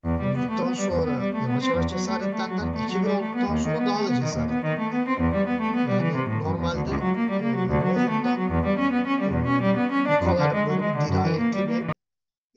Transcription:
0.05 0.20 E2 medium
0.22 0.36 G3 soft
0.37 0.51 B3 soft
0.50 0.64 A3 soft
0.66 0.79 B3 soft
0.79 0.93 G3 soft
0.92 1.06 E2 soft
1.06 1.20 B3 soft
1.20 1.34 G3 soft
1.35 1.49 A3 soft
1.49 1.63 B3 soft
1.63 1.77 C4 soft
1.77 1.91 E2 medium
1.92 2.06 F#3 soft
2.08 2.20 A3 soft
2.21 2.34 G3 soft
2.35 2.48 A3 soft
2.49 2.62 F#3 soft
2.62 2.76 E2 soft
2.76 2.90 A3 soft
2.91 3.05 F#3 soft
3.06 3.20 G3 soft
3.21 3.35 A3 soft
3.35 3.50 B3 soft
3.50 3.65 D#2 medium
3.67 3.80 D#3 soft
3.81 3.94 B3 soft
3.96 4.09 A3 soft
4.09 4.22 B3 soft
4.23 4.36 D#3 soft
4.35 4.49 D#2 soft
4.51 4.64 B3 soft
4.65 4.78 D#3 soft
4.79 4.92 A3 soft
4.93 5.06 B3 soft
5.08 5.20 C4 soft
5.20 5.33 E2 medium
5.34 5.47 G3 medium
5.47 5.60 B3 medium
5.61 5.74 A3 soft
5.76 5.88 B3 medium
5.89 6.01 G3 medium
6.02 6.14 E3 medium
6.16 6.28 C3 soft
6.29 6.42 A2 soft
6.45 6.58 F#2 soft
6.59 6.72 E2 soft
6.74 6.87 D2 soft
6.88 7.01 C#2 medium
7.02 7.15 F#3 medium
7.17 7.29 A#3 medium
7.30 7.43 G3 soft
7.42 7.56 A#3 medium
7.56 7.69 F#3 soft
7.70 7.83 D2 medium
7.83 7.96 F#3 medium
7.96 8.09 B3 medium
8.10 8.23 A3 medium
8.25 8.37 B3 medium
8.38 8.51 F#3 medium
8.51 8.64 E2 medium
8.66 8.78 G3 medium
8.79 8.92 C#4 medium
8.92 9.05 B3 soft
9.07 9.20 C#4 medium
9.21 9.33 G3 medium
9.32 9.46 E2 medium
9.47 9.61 C#4 medium
9.62 9.76 G3 medium
9.77 9.91 B3 soft
9.92 10.06 C#4 soft
10.08 10.22 D4 medium
10.23 10.36 F2 medium
10.39 10.52 D3 soft
10.54 10.66 G#3 medium
10.69 10.81 F#3 soft
10.82 10.95 G#3 soft
10.96 11.09 D3 soft
11.10 11.23 F#2 medium
11.25 11.39 E3 soft
11.39 11.53 A#3 soft
11.55 11.68 G3 soft
11.69 11.82 A#3 soft
11.84 11.93 E3 soft

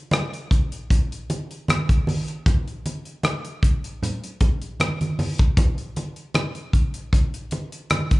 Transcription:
0.11 cross-stick loud
0.11 closed hi-hat medium
0.11 high conga medium
0.34 closed hi-hat soft
0.51 kick medium
0.51 closed hi-hat medium
0.72 closed hi-hat soft
0.90 kick medium
0.90 closed hi-hat medium
0.90 muted conga soft
1.12 closed hi-hat medium
1.30 closed hi-hat medium
1.30 muted conga soft
1.51 closed hi-hat soft
1.68 cross-stick loud
1.68 closed hi-hat medium
1.68 high conga medium
1.89 kick medium
1.89 closed hi-hat medium
2.07 open hi-hat medium
2.07 high conga medium
2.28 closed hi-hat soft
2.46 kick loud
2.46 closed hi-hat medium
2.46 muted conga medium
2.68 closed hi-hat soft
2.86 closed hi-hat medium
2.86 muted conga soft
3.05 closed hi-hat soft
3.23 cross-stick medium
3.23 closed hi-hat medium
3.23 high conga medium
3.45 closed hi-hat soft
3.63 kick medium
3.63 closed hi-hat medium
3.84 closed hi-hat medium
4.03 closed hi-hat medium
4.03 low conga medium
4.24 closed hi-hat soft
4.41 kick medium
4.41 closed hi-hat medium
4.41 muted conga soft
4.62 closed hi-hat soft
4.80 cross-stick loud
4.80 closed hi-hat medium
4.80 high conga medium
5.01 closed hi-hat medium
5.01 high conga soft
5.19 open hi-hat medium
5.19 high conga medium
5.38 kick medium
5.38 closed hi-hat soft
5.57 kick loud
5.57 closed hi-hat medium
5.57 muted conga medium
5.78 closed hi-hat soft
5.96 closed hi-hat medium
5.96 muted conga soft
6.16 closed hi-hat soft
6.34 cross-stick medium
6.34 closed hi-hat medium
6.34 high conga medium
6.55 closed hi-hat soft
6.73 kick medium
6.73 closed hi-hat medium
6.94 closed hi-hat medium
7.13 kick medium
7.13 closed hi-hat medium
7.34 closed hi-hat soft
7.51 closed hi-hat medium
7.51 muted conga soft
7.72 closed hi-hat soft
7.90 cross-stick loud
7.90 closed hi-hat medium
7.90 high conga medium
8.11 kick medium
8.11 closed hi-hat medium

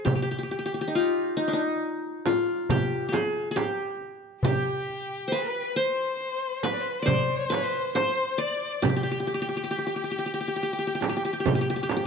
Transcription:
0.00 0.11 G#4 medium
0.00 0.39 C5 medium
0.05 0.15 G4 medium
0.05 frame drum medium
0.05 darbuka dum medium
0.15 0.22 G4 medium
0.22 0.31 G4 medium
0.31 0.38 G4 soft
0.39 0.43 G4 soft
0.43 0.51 G4 soft
0.51 0.58 G4 medium
0.51 darbuka ka soft
0.59 0.65 G4 medium
0.66 0.74 G4 medium
0.74 0.81 G4 soft
0.81 2.07 G4 medium
0.88 1.36 D#4 medium
0.95 2.26 F4 medium
0.95 darbuka ka soft
1.37 1.53 D#4 medium
1.48 1.59 D4 medium
1.53 2.97 D#4 medium
2.26 3.61 F4 medium
2.26 darbuka tek medium
2.26 frame drum medium
2.69 3.08 G4 medium
2.69 darbuka dum medium
2.69 frame drum medium
3.09 3.19 G4 medium
3.09 darbuka tek medium
3.13 3.51 G#4 medium
3.13 frame drum medium
3.51 3.62 G#4 medium
3.56 4.44 G4 medium
3.56 darbuka tek medium
3.56 frame drum medium
4.01 darbuka ka soft
4.43 5.33 G4 medium
4.43 5.70 G4 medium
4.43 darbuka dum medium
4.43 frame drum medium
4.88 darbuka ka soft
5.28 5.38 C5 medium
5.32 5.78 B4 medium
5.32 5.82 B4 medium
5.32 darbuka ka soft
5.76 6.69 C5 medium
5.76 6.75 C5 medium
6.63 7.12 B4 medium
6.63 darbuka tek medium
6.63 frame drum medium
6.73 6.82 D5 medium
6.80 6.92 C5 medium
6.90 7.01 B4 medium
6.99 7.07 C5 medium
6.99 8.01 D5 medium
7.06 7.56 C5 medium
7.06 7.92 C5 medium
7.06 frame drum medium
7.06 darbuka dum medium
7.50 8.01 B4 medium
7.50 darbuka tek medium
7.50 frame drum medium
7.95 9.01 C5 medium
7.95 8.42 C5 medium
7.95 darbuka tek medium
7.95 frame drum medium
8.38 9.37 D5 medium
8.38 8.87 D5 medium
8.38 darbuka ka soft
8.82 8.89 G4 medium
8.82 12.06 G4 medium
8.82 frame drum medium
8.82 darbuka dum medium
8.89 8.96 G4 medium
8.96 9.03 G4 medium
9.03 9.11 G4 medium
9.11 9.20 G4 medium
9.20 9.27 G4 medium
9.27 9.34 G4 medium
9.27 darbuka ka soft
9.34 9.41 G4 medium
9.42 9.48 G4 medium
9.49 9.56 G4 medium
9.57 9.63 G4 medium
9.64 9.70 G4 medium
9.71 9.78 G4 medium
9.71 darbuka ka soft
9.78 9.86 G4 medium
9.87 9.96 G4 medium
9.96 10.03 G4 soft
10.04 10.11 G4 medium
10.11 10.18 G4 soft
10.16 10.26 G4 medium
10.16 darbuka ka soft
10.26 10.33 G4 soft
10.34 10.40 G4 medium
10.41 10.48 G4 soft
10.48 10.56 G4 medium
10.56 10.62 G4 soft
10.60 10.73 G4 medium
10.60 darbuka ka soft
10.73 10.78 G4 soft
10.79 10.87 G4 medium
10.87 10.95 G4 medium
10.95 11.00 G4 medium
11.01 11.09 G4 soft
11.01 darbuka tek medium
11.01 frame drum medium
11.09 11.16 G4 medium
11.17 11.24 G4 medium
11.25 11.33 G4 medium
11.33 11.40 G4 medium
11.40 11.46 G4 medium
11.46 11.55 G4 medium
11.46 frame drum medium
11.46 darbuka dum medium
11.55 11.61 G4 medium
11.61 11.69 G4 medium
11.70 11.76 G4 medium
11.76 11.82 G4 medium
11.83 11.89 G4 medium
11.89 11.96 G4 medium
11.89 darbuka tek medium
11.89 frame drum medium
11.97 12.05 G4 medium

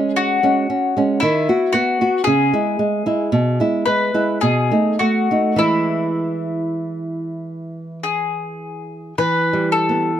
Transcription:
0.00 0.39 G#3 soft
0.00 0.39 C#4 soft
0.00 0.11 G#4 medium
0.16 1.17 F#4 medium
0.43 0.66 G#3 soft
0.43 0.66 C#4 soft
0.70 0.96 C#4 soft
0.97 1.19 G#3 soft
0.97 1.20 C#4 soft
1.20 1.47 D#3 soft
1.20 1.69 E4 soft
1.49 1.71 B3 soft
1.49 1.72 F#4 soft
1.73 2.00 B3 soft
1.73 2.22 F#4 soft
2.01 2.24 B3 soft
2.01 2.24 F#4 soft
2.24 2.52 C#3 soft
2.24 3.81 G#4 medium
2.53 2.76 G#3 soft
2.53 2.77 E4 soft
2.79 3.05 G#3 soft
3.06 3.29 G#3 soft
3.06 3.30 E4 soft
3.32 3.58 B2 soft
3.60 3.84 G#3 soft
3.60 3.84 E4 soft
3.86 4.13 G#3 soft
3.86 4.37 B4 soft
4.14 4.39 G#3 soft
4.14 4.39 E4 soft
4.41 4.70 B2 soft
4.41 4.95 G#4 soft
4.71 4.97 A3 soft
4.71 4.97 D#4 soft
4.99 5.30 A3 soft
4.99 5.56 F#4 soft
5.31 5.57 A3 soft
5.31 5.58 D#4 soft
5.56 9.13 E3 soft
5.56 9.13 G#3 soft
5.56 7.99 E4 soft
5.56 9.15 E4 soft
8.03 9.14 G#4 soft
9.18 10.19 E3 soft
9.18 9.68 B4 medium
9.53 10.11 G3 soft
9.72 10.19 A4 soft
9.89 10.19 B3 soft

